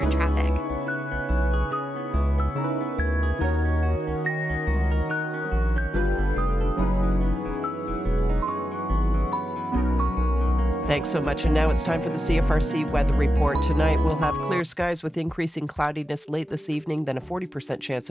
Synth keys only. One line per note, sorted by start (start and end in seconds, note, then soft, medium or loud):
0.00 2.51 C#3 medium
0.00 2.51 C#4 medium
0.00 2.52 D#4 medium
0.00 2.53 E4 medium
0.05 2.53 B4 medium
2.55 3.40 C#3 soft
2.55 3.40 C#4 soft
2.55 3.39 D#4 soft
2.55 3.41 E4 soft
2.55 2.64 A#4 soft
2.64 3.45 B4 medium
3.39 5.89 D#3 medium
3.39 5.90 D#4 medium
3.39 5.90 F#4 medium
3.39 5.91 A#4 medium
3.44 5.92 C#5 medium
5.93 6.78 G3 medium
5.93 6.78 D4 medium
5.93 6.79 F4 medium
5.93 6.79 A4 medium
5.93 6.79 B4 medium
6.76 9.69 F#3 medium
6.76 9.70 C#4 medium
6.76 9.70 D#4 medium
6.76 9.71 E4 medium
6.81 9.71 G#4 medium
6.81 9.72 B4 medium
9.72 13.08 F#3 medium
9.72 13.07 B3 medium
9.72 13.09 C#4 medium
9.76 13.09 D#4 medium
9.76 13.10 A#4 medium
13.53 14.60 C#3 medium
13.53 14.60 C#4 medium
13.53 14.60 D#4 medium
13.53 14.60 E4 medium
13.58 14.60 B4 medium